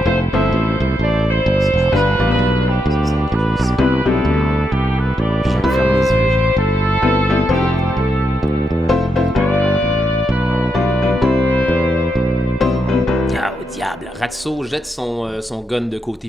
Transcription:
0.06 fretless electric bass F1, upright piano A3 C4 E4 F4 C5, horn section E4 A4 C5
0.33 fretless electric bass G1, upright piano F3 A3 C4 E4 C5, horn section A4 C5 E5
0.53 fretless electric bass A1
0.80 fretless electric bass C2
0.99 fretless electric bass A1, horn section A4 D5
1.27 horn section E4 A4 C5
1.46 fretless electric bass G1
1.74 fretless electric bass F1
1.92 fretless electric bass G1, upright piano G2 G3 B3 D4 F4 B4, horn section D4 F4 B4
2.20 fretless electric bass A1, upright piano G3 A#3 D4 F4 D5
2.26 upright piano B3
2.30 horn section D4 F4 B4
2.39 fretless electric bass B1
2.68 horn section G4
2.86 fretless electric bass D2, horn section B3 D4 G4
3.14 horn section G4
3.32 fretless electric bass A1, horn section B4
3.60 fretless electric bass B1, horn section G4
3.78 fretless electric bass C2, upright piano C3 G3 B3 C4 E4 B4, horn section E4 G4 B4
4.05 fretless electric bass B1, upright piano G3 B3 C4 D#4 G4, horn section E4 A4
4.11 upright piano E4
4.25 fretless electric bass D2
4.71 fretless electric bass C2, horn section B3 E4 G4
4.98 horn section B4
5.17 fretless electric bass A1, horn section G4 B4 D5
5.45 fretless electric bass B1
5.63 fretless electric bass C2, upright piano C3 G3 C4 E4 B5, horn section E4 G4 C5
6.10 fretless electric bass A1
6.57 fretless electric bass G1, horn section E4 A4
7.02 fretless electric bass G1, upright piano G3 B3 C4 E4 B4
7.30 upright piano G3 B3 C4 E4 G4
7.49 fretless electric bass F1, upright piano F3 A3 C4 E4 C5, horn section C4 E4 G4
7.76 horn section G4
7.96 fretless electric bass C2, horn section C4 E4 A4
8.43 fretless electric bass D2
8.71 fretless electric bass E2
8.89 fretless electric bass F1, upright piano A3 C4 E4 F4 C5
9.15 upright piano A3 C4 E4 F4 C5
9.35 fretless electric bass G1, upright piano G2 G3 B3 D4 F4 B4, horn section F4 B4 D5
9.82 fretless electric bass A1
10.29 fretless electric bass B1, horn section D4 F4 B4
10.74 fretless electric bass B1, upright piano G3 B3 D4 F4 D5, horn section F4 B4 D5
11.02 upright piano G3 B3 D4 F4 B4
11.21 fretless electric bass C2, upright piano C3 G3 C4 E4 B5, horn section E4 G4 C5
11.68 fretless electric bass E2
12.15 fretless electric bass B1
12.60 fretless electric bass B1, upright piano G3 B3 C4 E4 C5
12.88 upright piano G3 B3 C4 E4 B4
13.07 upright piano C2 G3 C4 E4 B4, fretless electric bass C2

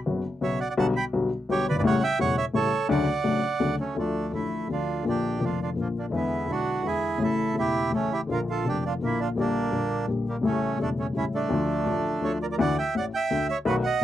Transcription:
0.06 grand piano F#1 F#2 C#3 F#3 B3 F#4
0.41 grand piano B1 B2 C#3 F#3 B3 F#4, bandoneon C#5 E5
0.60 bandoneon D5 F#5
0.70 bandoneon D5 F#5
0.77 grand piano B1 B2 D3 G3 B3 F#4, bandoneon F#5 A5
0.96 bandoneon G5 B5
1.13 grand piano B1 B2 D3 G3 B3 F#4
1.49 grand piano B1 B2 D3 G3 B3 F#4, bandoneon G4 C#5
1.69 grand piano F#1, bandoneon B4 D5
1.76 grand piano G1, bandoneon B4 D5
1.80 grand piano G#1 A1 A2 C#3 G3
1.84 grand piano A3 E4, bandoneon C#5 F#5
2.03 bandoneon E5 G5
2.19 grand piano E1 E2 C#3 G3 A3 E4, bandoneon C#5 F#5
2.38 bandoneon C#5 E5
2.54 grand piano A1 A2 C#3 G3 A3 E4, bandoneon A4 C#5
2.89 grand piano D2 C#3 D3 F#3 A3 D4, bandoneon D5 F#5
3.24 grand piano A1 A2 C#3 F#3 A3 D4
3.60 grand piano D2 C#3 D3 F#3 A3 D4
3.80 bandoneon A3 C#4
3.95 grand piano D2 D3 F3 A3 F4, bandoneon A3
3.99 bandoneon D4
4.31 grand piano A1 A2 D3 F3 A3 D4, bandoneon A3 E4
4.69 grand piano D2 D3 F3 A3 F4, bandoneon D4 F4
5.03 grand piano A#1 A#2 D3 F3 A#3 F4
5.09 bandoneon D4 G4
5.38 grand piano F1 F2 D3 F3 A#3
5.42 bandoneon D4 F4, grand piano F4
5.62 bandoneon D4 F4
5.74 grand piano A#1 A#2 D3 F3 A#3
5.78 bandoneon F3 A#3, grand piano F4
5.98 bandoneon A#3 D4
6.10 grand piano E2 D3 E3 G#3 B3 E4
6.15 bandoneon B3 E4
6.46 grand piano B1 B2 D3 G#3 B3 E4
6.51 bandoneon D4 F#4
6.82 grand piano E2 D3 E3 G#3 B3 E4
6.86 bandoneon E4 G#4
7.18 grand piano A1 A2 C#3 E3 A3
7.22 grand piano E4, bandoneon E4 A4
7.53 grand piano E1 E2 C#3 E3 A3 E4
7.58 bandoneon E4 G4
7.90 grand piano A1 A2 C#3 E3 A3 E4, bandoneon A3
7.96 bandoneon C#4
8.12 bandoneon E4 G4
8.27 grand piano A#1 A#2 D3 F3 A#3
8.31 grand piano F4, bandoneon F4 A#4
8.50 bandoneon F4 A4
8.63 grand piano F1 F2 D3 F3 A#3 F4
8.68 bandoneon D4 G4
8.86 bandoneon D4 F4
8.99 grand piano A#1 A#2 D3 F3 A#3, bandoneon A#3
9.04 bandoneon E4, grand piano F4
9.20 bandoneon D4 F4
9.35 grand piano A#1 A#2 D3 G3 A#3, bandoneon A#3
9.39 bandoneon D4, grand piano G4
9.70 grand piano A#1 A#2 D3 G3 A#3 G4
10.06 grand piano A#1 A#2 D3 G3 A#3 G4
10.28 bandoneon G3 A#3
10.41 grand piano A1 A2 C#3 G3 A3 E4
10.45 bandoneon A3 C#4
10.77 grand piano E1 E2 C#3 G3 A3 E4, bandoneon A3
10.82 bandoneon D4
10.99 bandoneon A3 C#4
11.13 grand piano A1 A2 C#3 G3 A3 E4
11.17 bandoneon C#4 E4
11.34 bandoneon A3 D4
11.48 grand piano D2 D3 F3 A3 F4
11.85 grand piano A1 A2 D3 F3 A3 F4
12.20 grand piano D2 D3 F3 A3 F4
12.24 bandoneon A4 C#5
12.42 bandoneon A#4 D5
12.52 bandoneon A#4 D5
12.58 grand piano D2 D3 E3 A3 E4, bandoneon D5 F#5
12.78 bandoneon E5 G5
12.95 grand piano A1 A2, bandoneon D5 F#5
13.14 bandoneon E5 G5
13.31 grand piano D2 D3
13.49 bandoneon C#5 E5
13.65 grand piano B1 B2 D#3 A3 B3 F#4, bandoneon F#4 B4
13.83 bandoneon D#5 F#5

